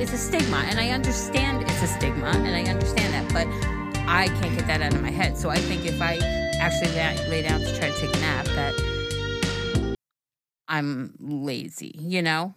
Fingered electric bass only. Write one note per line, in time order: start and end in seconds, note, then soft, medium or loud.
0.07 0.30 G1 medium
0.39 0.63 G1 loud
0.72 1.07 G1 medium
1.36 1.60 G1 medium
1.68 1.92 G1 loud
2.01 2.24 G1 medium
2.33 2.56 G1 medium
2.65 2.89 G1 medium
2.98 3.21 G1 loud
3.30 3.65 G1 medium
3.94 4.18 G1 loud
4.27 4.50 G1 loud
4.59 4.82 G1 loud
4.91 5.14 D2 medium
5.39 5.51 D2 loud
5.56 5.79 D2 medium
5.88 6.11 D2 medium
6.21 6.44 D2 medium
6.53 6.76 D2 medium
6.85 7.19 D2 loud
7.17 7.40 F#1 medium
7.49 7.72 G1 loud
7.97 8.09 G1 loud
8.13 8.37 G1 loud
8.46 8.69 G1 medium
8.78 9.02 G1 loud
9.10 9.34 G1 medium
9.43 9.66 G1 loud
9.75 9.95 A1 medium